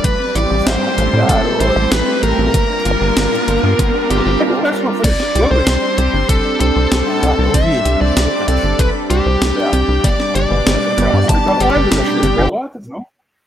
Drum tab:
CC |----------------|----------------|x---------------|----------------|
HH |x-x-x-x-x-x-x-x-|x-x-x-x-x-x-----|x-x-x-x-x-x-x-x-|x-x-x-x-x-x-x-x-|
SD |----o-------o---|----o-----------|-o--o-------o---|----o-------o---|
BD |o-------o-------|o-------o-------|o-------o-------|o-------o-------|

CC |----------------|
HH |x-x-x-x-x-x-x-x-|
SD |-o--o-------o---|
BD |o-------o-------|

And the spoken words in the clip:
Golaço. Ah, garoto. Muito bom. Muito bom. Bonito Até que o gol. Peço não foi nesse jogo, hein? Ah, não vi. Não vi o Tyson. Pois é, não, não, não tem essa informação Ele tá também. válido, acho que é. Pelotas, não?